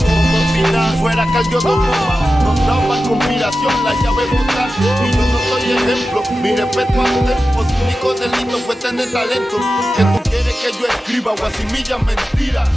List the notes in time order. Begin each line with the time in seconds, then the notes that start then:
0.05 E3 A5
0.24 C4
0.40 C5
0.57 G4
0.75 C4 G5
0.93 C5
1.13 B5
1.28 C4
1.46 C5 C6
1.64 G4
1.82 C4 A5
2.01 C5
2.20 D3 G5
2.40 B3
2.61 B4
2.82 G4
3.03 B3 F#5
3.24 B4
3.46 D3 B5
3.67 C4
3.89 C5
4.11 F#4
4.31 C4 A5
4.54 C5
4.75 G2 A5
5.00 B3
5.22 B4
5.44 G4
5.66 B3
5.87 B4
6.07 G5
6.30 B3
6.51 B4
6.72 G4
6.95 B3
7.16 B4
7.37 D3
7.58 B3
7.80 B4
8.03 G4
8.25 B3
8.47 B4
8.91 B3
9.13 B4
9.34 G4
9.56 B3 B5
9.78 B4
9.97 G2 G5